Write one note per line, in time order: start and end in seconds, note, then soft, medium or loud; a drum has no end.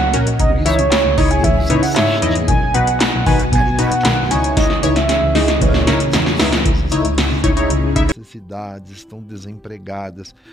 0.00 0.12 F#3 medium
0.00 0.37 A#3 medium
0.00 2.44 C#4 medium
0.00 0.37 F#4 medium
0.00 0.26 F#5 loud
0.13 0.25 A#1 medium
0.13 0.27 C#4 medium
0.13 0.38 C#4 medium
0.13 0.27 F#4 medium
0.13 0.27 A#4 medium
0.13 closed hi-hat medium
0.27 closed hi-hat medium
0.39 0.51 C#2 loud
0.39 2.46 C#3 medium
0.39 0.64 D#4 medium
0.39 2.46 E4 medium
0.39 2.46 G#4 medium
0.39 0.51 D#5 loud
0.39 kick loud
0.39 closed hi-hat medium
0.66 0.77 C#2 loud
0.66 0.90 E3 medium
0.66 0.80 D#4 medium
0.66 0.80 E4 medium
0.66 1.19 C#5 loud
0.66 0.80 C#5 medium
0.66 0.75 E5 medium
0.66 closed hi-hat medium
0.79 closed hi-hat medium
0.92 1.16 C#4 medium
0.92 snare loud
0.92 clap loud
0.92 closed hi-hat medium
1.05 1.16 C#2 loud
1.18 1.29 C#2 loud
1.18 1.32 D#4 medium
1.18 1.42 D#4 medium
1.18 1.32 E4 medium
1.18 1.32 C#5 medium
1.18 1.55 C#5 medium
1.18 1.32 D#5 loud
1.18 kick loud
1.18 open hi-hat medium
1.31 1.45 G#5 loud
1.31 closed hi-hat medium
1.44 1.55 C#2 loud
1.44 1.68 E3 medium
1.44 1.82 E5 loud
1.44 kick loud
1.44 closed hi-hat medium
1.70 1.81 C#3 loud
1.70 1.95 C#4 medium
1.70 1.84 D#4 medium
1.70 1.84 E4 medium
1.70 1.80 B4 medium
1.70 1.84 C#5 medium
1.70 closed hi-hat medium
1.83 1.89 F#5 loud
1.83 closed hi-hat medium
1.96 2.07 G#2 loud
1.96 2.21 D#4 medium
1.96 2.33 C#5 medium
1.96 2.32 E5 loud
1.96 snare loud
1.96 clap medium
1.96 closed hi-hat medium
2.22 2.33 E2 medium
2.22 2.47 E3 medium
2.22 2.36 D#4 medium
2.22 2.36 E4 medium
2.22 2.36 D#5 medium
2.22 closed hi-hat medium
2.35 closed hi-hat medium
2.48 2.59 B1 loud
2.48 2.73 D#3 medium
2.48 4.29 B3 medium
2.48 4.29 F#4 medium
2.48 2.76 G#5 loud
2.48 kick loud
2.48 closed hi-hat medium
2.74 2.85 B1 loud
2.74 2.99 B3 medium
2.74 2.88 D#4 medium
2.74 2.88 F#4 medium
2.74 2.88 B4 medium
2.74 3.26 F#5 loud
2.74 closed hi-hat medium
2.87 closed hi-hat medium
3.00 3.25 D#4 medium
3.00 snare loud
3.00 clap loud
3.00 closed hi-hat medium
3.13 3.25 B1 medium
3.26 3.38 B1 loud
3.26 3.51 D#3 medium
3.26 3.40 D#4 medium
3.26 3.40 F#4 medium
3.26 3.40 B4 medium
3.26 3.38 G#5 loud
3.26 kick loud
3.26 open hi-hat medium
3.39 closed hi-hat medium
3.52 3.64 B1 loud
3.52 3.77 B3 medium
3.52 3.80 G#5 loud
3.52 kick loud
3.52 closed hi-hat medium
3.79 3.90 B2 loud
3.79 4.03 D#4 medium
3.79 3.93 D#4 medium
3.79 3.93 F#4 medium
3.79 3.93 B4 medium
3.79 4.32 F#5 loud
3.79 closed hi-hat medium
3.92 closed hi-hat medium
4.05 4.16 B1 medium
4.05 4.29 D#3 medium
4.05 snare loud
4.05 clap medium
4.05 closed hi-hat medium
4.31 4.64 C#2 medium
4.31 6.63 C#3 medium
4.31 6.63 E3 medium
4.31 6.63 C#4 medium
4.31 4.55 C#4 medium
4.31 4.73 D#4 medium
4.31 4.73 E4 medium
4.31 6.63 G#4 medium
4.31 4.73 C#5 medium
4.31 4.56 G#5 loud
4.31 closed hi-hat medium
4.44 closed hi-hat medium
4.57 4.81 D#4 medium
4.57 4.84 D#5 loud
4.57 kick loud
4.57 snare medium
4.57 closed hi-hat medium
4.70 snare medium
4.83 4.94 C#2 medium
4.83 5.08 E3 medium
4.83 4.97 D#4 medium
4.83 4.97 E4 medium
4.83 4.97 C#5 medium
4.83 closed hi-hat medium
4.96 5.37 E5 loud
4.96 snare medium
4.96 closed hi-hat medium
5.09 5.34 C#4 medium
5.09 snare medium
5.09 closed hi-hat medium
5.22 5.33 C#2 loud
5.35 5.46 C#2 loud
5.35 5.49 D#4 medium
5.35 5.60 D#4 medium
5.35 5.49 E4 medium
5.35 5.49 G#4 medium
5.35 5.63 D#5 medium
5.35 snare medium
5.35 open hi-hat medium
5.48 snare medium
5.48 closed hi-hat medium
5.61 5.72 C#2 loud
5.61 5.86 E3 medium
5.61 6.39 C#5 medium
5.61 kick loud
5.61 closed hi-hat medium
5.74 snare medium
5.87 5.98 C#3 loud
5.87 6.12 C#4 medium
5.87 6.01 D#4 medium
5.87 6.01 E4 medium
5.87 6.01 A#4 medium
5.87 snare medium
5.87 closed hi-hat medium
6.00 closed hi-hat medium
6.13 6.25 E2 medium
6.13 6.38 D#4 medium
6.13 snare loud
6.13 closed hi-hat medium
6.26 snare medium
6.39 6.51 C#2 loud
6.39 6.64 E3 medium
6.39 6.53 D#4 medium
6.39 6.53 E4 medium
6.39 6.53 E5 loud
6.39 snare loud
6.39 open hi-hat medium
6.52 snare loud
6.52 closed hi-hat medium
6.66 6.77 C#2 loud
6.66 8.12 C#3 medium
6.66 8.12 C#4 medium
6.66 8.12 D#4 medium
6.66 8.12 E4 medium
6.66 8.12 G#4 medium
6.66 kick loud
6.66 closed hi-hat medium
6.92 7.03 C#2 medium
6.92 7.06 D#4 medium
6.92 7.06 E4 medium
6.92 7.06 C#5 loud
6.92 closed hi-hat medium
7.05 7.16 C#2 medium
7.05 closed hi-hat soft
7.18 7.29 C#2 loud
7.18 snare loud
7.18 closed hi-hat medium
7.31 7.42 C#3 medium
7.44 7.55 C#2 loud
7.44 7.51 D#4 medium
7.44 7.51 E4 medium
7.44 7.51 C#5 loud
7.44 kick loud
7.44 closed hi-hat medium
7.57 7.71 D#4 medium
7.57 7.71 E4 medium
7.57 7.71 C#5 medium
7.57 closed hi-hat medium
7.70 7.81 C#2 loud
7.70 closed hi-hat medium
7.96 8.07 C#2 loud
7.96 8.03 D#4 medium
7.96 8.03 E4 medium
7.96 8.03 E5 loud
7.96 kick medium
7.96 closed hi-hat medium